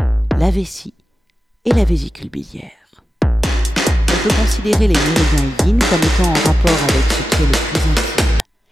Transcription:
0.31 kick medium
1.71 kick loud
3.22 kick medium
3.43 kick medium
3.43 snare soft
3.43 closed hi-hat medium
3.65 closed hi-hat medium
3.76 snare soft
3.87 kick loud
3.87 closed hi-hat medium
4.08 snare soft
4.08 closed hi-hat medium
4.30 kick medium
4.30 snare medium
4.30 closed hi-hat medium
4.51 closed hi-hat medium
4.73 kick loud
4.73 closed hi-hat medium
4.95 snare medium
4.95 closed hi-hat medium
5.06 closed hi-hat soft
5.16 kick medium
5.16 snare medium
5.16 closed hi-hat medium
5.38 closed hi-hat medium
5.59 kick loud
5.59 closed hi-hat medium
5.81 snare medium
5.81 closed hi-hat medium
6.02 kick loud
6.02 snare medium
6.02 closed hi-hat medium
6.24 closed hi-hat medium
6.35 snare medium
6.46 kick loud
6.46 closed hi-hat medium
6.67 snare medium
6.67 closed hi-hat medium
6.78 closed hi-hat soft
6.89 kick medium
6.89 snare medium
6.89 closed hi-hat medium
7.10 snare medium
7.10 closed hi-hat medium
7.32 kick loud
7.32 snare medium
7.32 closed hi-hat medium
7.54 snare medium
7.54 closed hi-hat medium
7.75 kick loud
7.75 snare medium
7.75 closed hi-hat medium
7.97 snare medium
7.97 closed hi-hat medium
8.18 kick loud
8.18 snare medium
8.18 closed hi-hat medium

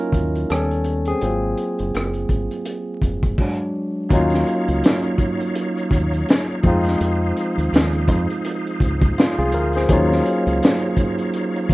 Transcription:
0.00 0.51 F#3 medium
0.00 0.51 A#3 medium
0.00 0.52 C#4 medium
0.00 0.51 D#4 medium
0.00 0.51 E4 medium
0.00 0.51 F4 medium
0.00 0.52 A#4 medium
0.12 0.44 D#2 medium
0.12 kick medium
0.12 closed hi-hat medium
0.35 closed hi-hat soft
0.50 1.12 D#2 medium
0.50 1.00 G3 medium
0.50 1.00 B3 soft
0.50 1.03 C#4 medium
0.50 1.08 A4 medium
0.50 cross-stick loud
0.50 closed hi-hat medium
0.71 closed hi-hat soft
0.84 closed hi-hat medium
1.05 3.35 G#4 medium
1.05 closed hi-hat soft
1.10 1.22 C4 medium
1.21 1.53 G#1 medium
1.21 2.27 F#3 soft
1.21 2.27 A#3 soft
1.21 2.27 C4 soft
1.21 2.27 F4 medium
1.21 closed hi-hat medium
1.57 closed hi-hat medium
1.79 1.92 F#1 medium
1.79 closed hi-hat soft
1.94 2.25 F#1 medium
1.94 cross-stick medium
1.94 closed hi-hat medium
2.14 closed hi-hat soft
2.29 2.48 G#1 medium
2.29 kick medium
2.29 closed hi-hat medium
2.51 closed hi-hat soft
2.65 closed hi-hat medium
3.02 3.33 F1 medium
3.02 kick medium
3.02 closed hi-hat medium
3.23 kick medium
3.23 closed hi-hat soft
3.38 4.08 F#3 medium
3.38 4.08 G#3 soft
3.38 4.08 D4 medium
3.38 kick medium
3.38 crash medium
4.09 4.42 D#2 loud
4.09 6.60 F#3 medium
4.09 6.61 A#3 medium
4.09 9.84 D#4 medium
4.09 6.60 C#5 medium
4.09 9.84 F5 medium
4.09 kick loud
4.09 closed hi-hat medium
4.13 6.61 C#4 medium
4.13 6.61 D#4 medium
4.13 6.62 F4 medium
4.30 snare soft
4.30 closed hi-hat soft
4.47 closed hi-hat medium
4.68 4.81 C#2 medium
4.68 closed hi-hat soft
4.84 snare loud
4.84 closed hi-hat medium
5.02 closed hi-hat soft
5.18 kick medium
5.18 closed hi-hat medium
5.41 closed hi-hat medium
5.55 closed hi-hat medium
5.77 closed hi-hat soft
5.91 6.23 D#2 loud
5.91 kick medium
5.91 closed hi-hat medium
6.13 closed hi-hat soft
6.29 snare loud
6.29 closed hi-hat medium
6.63 6.95 F2 medium
6.63 9.49 F3 medium
6.63 9.50 G#3 medium
6.63 9.50 C4 medium
6.63 9.85 G#4 medium
6.63 9.85 C5 medium
6.63 kick loud
6.63 closed hi-hat medium
6.67 9.50 D#4 medium
6.67 9.14 F4 medium
6.84 snare soft
6.84 closed hi-hat soft
7.00 7.31 F2 loud
7.00 closed hi-hat medium
7.37 closed hi-hat medium
7.58 7.70 D#2 medium
7.58 closed hi-hat soft
7.73 8.08 D#2 medium
7.73 snare loud
7.73 closed hi-hat medium
7.92 closed hi-hat soft
8.08 8.26 F2 medium
8.08 kick medium
8.08 closed hi-hat medium
8.30 closed hi-hat soft
8.45 closed hi-hat medium
8.67 closed hi-hat soft
8.80 9.12 C#2 medium
8.80 kick medium
8.80 closed hi-hat medium
9.02 kick loud
9.02 closed hi-hat soft
9.18 9.37 F4 medium
9.18 snare medium
9.18 closed hi-hat medium
9.38 9.54 C2 medium
9.38 9.53 F4 medium
9.38 9.52 G#4 medium
9.38 closed hi-hat soft
9.52 9.85 D2 medium
9.52 9.73 A#4 medium
9.52 closed hi-hat medium
9.73 10.09 G#4 medium
9.73 10.09 C5 medium
9.73 snare soft
9.73 closed hi-hat soft
9.88 10.20 D#2 loud
9.88 11.74 F#3 medium
9.88 11.74 A#3 medium
9.88 11.74 C#4 medium
9.88 11.74 D#4 medium
9.88 11.74 C#5 medium
9.88 11.74 F5 medium
9.88 kick loud
9.88 closed hi-hat medium
9.93 11.74 F4 medium
10.12 snare soft
10.25 closed hi-hat medium
10.47 10.60 C#2 medium
10.47 closed hi-hat soft
10.63 snare loud
10.63 closed hi-hat medium
10.81 closed hi-hat soft
10.97 kick medium
10.97 closed hi-hat medium
11.18 closed hi-hat soft
11.34 closed hi-hat medium
11.56 closed hi-hat soft
11.69 11.74 D#2 loud
11.69 kick medium
11.69 closed hi-hat medium

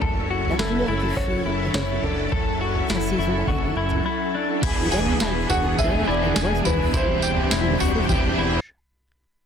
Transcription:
0.01 0.52 F#1 loud
0.01 4.59 F#3 medium
0.01 4.59 C#4 medium
0.01 4.59 E4 medium
0.01 4.59 A4 medium
0.01 0.30 A4 medium
0.01 kick loud
0.01 floor tom loud
0.30 0.59 F#4 medium
0.45 floor tom medium
0.59 0.84 F#1 loud
0.59 0.87 E4 medium
0.59 1.19 A4 medium
0.59 snare medium
0.88 1.13 F#1 medium
0.88 1.17 E4 medium
1.16 1.42 F#1 medium
1.16 1.45 F#4 medium
1.16 1.73 C#5 medium
1.16 kick medium
1.16 floor tom medium
1.45 1.71 F#1 loud
1.45 1.73 E4 medium
1.74 2.00 F#1 medium
1.74 2.03 E4 medium
1.74 2.04 C#5 medium
1.74 snare loud
2.02 2.28 F#1 medium
2.02 2.32 D4 medium
2.02 3.15 A4 medium
2.02 floor tom medium
2.32 2.83 F#1 loud
2.32 2.60 A4 medium
2.32 kick loud
2.32 floor tom loud
2.61 2.90 F#4 medium
2.75 floor tom medium
2.90 3.15 F#1 medium
2.90 3.18 E4 medium
2.90 snare medium
3.18 3.44 F#1 medium
3.18 3.47 E4 medium
3.47 3.73 F#1 medium
3.47 3.76 F#4 medium
3.47 kick medium
3.47 floor tom medium
3.76 4.02 F#1 loud
3.76 4.04 E4 medium
3.91 floor tom medium
4.06 4.34 E4 medium
4.34 4.63 D4 medium
4.62 5.14 E1 loud
4.62 5.77 E3 medium
4.62 8.61 E3 medium
4.62 6.91 B3 medium
4.62 5.78 B3 medium
4.62 8.61 D4 medium
4.62 5.78 D4 medium
4.62 4.92 E4 medium
4.62 6.91 G#4 medium
4.62 kick loud
4.62 floor tom loud
4.62 crash loud
4.62 tambourine medium
4.66 5.79 G#4 medium
4.92 5.20 G#4 medium
4.92 tambourine medium
5.06 floor tom medium
5.20 5.46 E1 loud
5.20 5.49 E4 medium
5.20 snare loud
5.20 tambourine loud
5.50 5.75 E1 medium
5.50 5.78 F#4 medium
5.50 5.80 F#5 loud
5.50 floor tom medium
5.50 tambourine medium
5.78 6.04 E1 loud
5.78 6.07 E3 medium
5.78 6.07 B3 medium
5.78 6.07 D4 medium
5.78 6.07 G#4 medium
5.78 6.05 G#4 medium
5.78 6.08 E5 medium
5.78 kick medium
5.78 floor tom medium
5.78 tambourine medium
6.06 6.33 E1 loud
6.06 6.94 B3 soft
6.06 6.94 D4 soft
6.06 6.36 E4 medium
6.06 6.93 G#4 medium
6.06 6.67 D5 medium
6.36 6.62 E1 loud
6.36 6.65 G#4 medium
6.36 snare loud
6.36 tambourine medium
6.65 6.91 E1 loud
6.65 6.93 E4 medium
6.65 6.95 B4 medium
6.65 floor tom medium
6.65 tambourine medium
6.80 floor tom medium
6.92 7.44 E1 loud
6.92 8.08 E3 medium
6.92 8.08 G3 medium
6.92 8.61 C4 medium
6.92 8.08 C4 medium
6.92 7.22 E4 medium
6.92 8.10 E4 medium
6.92 8.61 G4 medium
6.92 8.06 C5 loud
6.92 kick loud
6.92 floor tom loud
6.92 tambourine medium
7.22 7.51 G4 medium
7.22 tambourine medium
7.37 floor tom medium
7.51 7.77 E1 loud
7.51 7.80 E4 medium
7.51 snare loud
7.51 tambourine medium
7.80 8.06 E1 medium
7.80 8.09 F#4 medium
7.80 floor tom medium
7.80 tambourine medium
8.09 8.34 E1 loud
8.09 8.38 E3 medium
8.09 8.38 G3 medium
8.09 8.38 C4 medium
8.09 8.38 E4 medium
8.09 8.38 G4 medium
8.09 8.36 B4 medium
8.09 kick medium
8.09 floor tom medium
8.09 tambourine medium
8.37 8.61 E1 loud
8.37 8.61 C4 soft
8.37 8.61 E4 medium
8.37 8.61 B4 medium

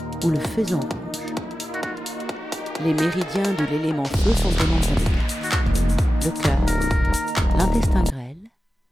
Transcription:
0.00 4.10 D#2 medium
0.00 4.10 A#2 medium
0.00 3.68 A#3 medium
0.00 4.10 A#3 medium
0.00 3.68 D#4 medium
0.00 4.10 D#4 medium
0.00 3.68 D#5 medium
0.00 3.68 A#5 medium
0.00 riser medium
0.13 closed hi-hat soft
0.22 open hi-hat loud
0.36 closed hi-hat soft
0.45 kick loud
0.45 closed hi-hat medium
0.68 open hi-hat loud
0.82 closed hi-hat medium
0.91 kick loud
0.91 closed hi-hat medium
1.14 open hi-hat loud
1.28 closed hi-hat medium
1.37 kick loud
1.37 closed hi-hat medium
1.51 closed hi-hat soft
1.60 open hi-hat loud
1.74 1.80 F#4 medium
1.74 closed hi-hat soft
1.83 1.92 F#4 medium
1.83 kick loud
1.83 closed hi-hat medium
1.97 closed hi-hat soft
2.06 open hi-hat loud
2.20 closed hi-hat soft
2.29 kick loud
2.29 closed hi-hat medium
2.52 kick loud
2.52 open hi-hat loud
2.66 closed hi-hat medium
2.75 kick loud
2.75 closed hi-hat medium
2.98 3.11 D#4 medium
2.98 kick loud
2.98 open hi-hat loud
3.12 closed hi-hat medium
3.21 kick loud
3.21 closed hi-hat medium
3.35 kick medium
3.35 closed hi-hat soft
3.45 kick loud
3.45 open hi-hat loud
3.59 3.64 C#4 medium
3.59 kick medium
3.59 closed hi-hat soft
3.91 high tom medium
4.05 snare medium
4.14 4.59 D#1 loud
4.14 8.10 D#3 medium
4.14 8.10 A#3 medium
4.14 8.10 D#4 medium
4.14 kick loud
4.14 closed hi-hat medium
4.14 downlifter medium
4.14 shaker soft
4.37 open hi-hat loud
4.37 shaker medium
4.43 8.10 D#5 medium
4.51 closed hi-hat medium
4.51 shaker medium
4.59 4.95 D#1 medium
4.59 8.10 D#4 medium
4.59 kick loud
4.59 clap loud
4.59 closed hi-hat medium
4.59 shaker soft
4.82 open hi-hat loud
4.82 shaker loud
4.97 5.18 D#1 loud
4.97 closed hi-hat medium
4.97 shaker medium
5.06 kick loud
5.06 closed hi-hat medium
5.20 closed hi-hat soft
5.29 open hi-hat loud
5.29 shaker loud
5.43 5.49 F#4 medium
5.43 closed hi-hat soft
5.43 shaker medium
5.52 5.61 F#4 medium
5.52 kick loud
5.52 clap loud
5.52 closed hi-hat medium
5.66 5.97 F1 medium
5.66 8.10 A#5 medium
5.66 closed hi-hat soft
5.75 open hi-hat loud
5.75 shaker medium
5.90 closed hi-hat soft
5.90 shaker medium
5.98 kick loud
5.98 closed hi-hat medium
5.98 shaker soft
6.22 open hi-hat loud
6.22 shaker loud
6.36 closed hi-hat medium
6.36 shaker medium
6.44 6.89 D#1 medium
6.44 kick loud
6.44 clap loud
6.44 closed hi-hat medium
6.44 shaker soft
6.68 7.33 A#4 loud
6.68 open hi-hat loud
6.68 shaker medium
6.81 closed hi-hat medium
6.81 shaker medium
6.91 7.03 D#1 loud
6.91 kick loud
6.91 closed hi-hat medium
6.91 shaker soft
7.05 7.12 D#1 loud
7.05 closed hi-hat soft
7.14 open hi-hat loud
7.14 shaker medium
7.27 closed hi-hat soft
7.27 shaker medium
7.36 7.82 D#1 medium
7.36 kick loud
7.36 clap loud
7.36 closed hi-hat medium
7.36 shaker soft
7.51 closed hi-hat soft
7.60 open hi-hat loud
7.60 shaker loud
7.74 closed hi-hat soft
7.74 shaker medium
7.83 8.10 D#1 loud
7.83 kick loud
7.83 closed hi-hat medium
7.83 shaker soft
8.06 open hi-hat loud
8.06 shaker medium

